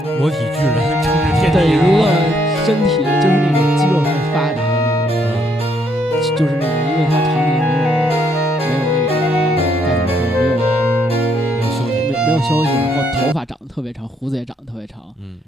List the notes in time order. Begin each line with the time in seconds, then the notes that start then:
0.03 D#3 A#4
0.30 C#5
0.55 D#4 A#4 D#5
0.80 F5
1.04 D#4 A#4 G#5
1.30 F#5
1.55 G#4 G#5
1.79 F#5
2.05 G#3 F4 B4 F5
2.30 D#5
2.54 G#3 F4 B4 C#5
2.79 B4
3.04 D3 F4 G#5
3.28 F#5
3.53 A#3 F4 A#4 F5
3.78 F#5
4.04 D#3 A#3 F#4 G#4 A#4 F5
4.31 D#5
4.56 A#2 A#4 D#5
5.08 A#3 F4 A#4 D5
5.34 G#4
5.59 A#3 F4 A#4
5.86 B4
6.10 D#3 A#4
6.36 C#5
6.60 A#3 D#4 F#4 G#4 D#5
6.85 F5
7.10 A#3 D#4 F#4 G#5
7.35 F#5
7.60 B4 G#5
7.85 F#5
8.09 B3 F4 G#4 A#4 F5
8.34 D#5
8.58 B3 F4 G#4 C#5
8.83 B4
9.08 D#3 C4 F#4 A#4 D#5
9.21 F5
9.32 F#5
9.57 F2 C#4 F4 A#4 F5
9.82 D#5
10.06 D#4 F4 A4 C#5
10.33 C5
10.58 A#2 A#4 C5
11.10 C#4 F4 A#4
11.35 G#4
11.62 C#4 F4 A#4
11.88 C5
12.13 A#2 F5
12.39 A#5
12.64 C#3 C#4 F4 A#4 F5 G#5
12.89 F#5
13.14 C3 C#4 F4 A#4 C#5 F5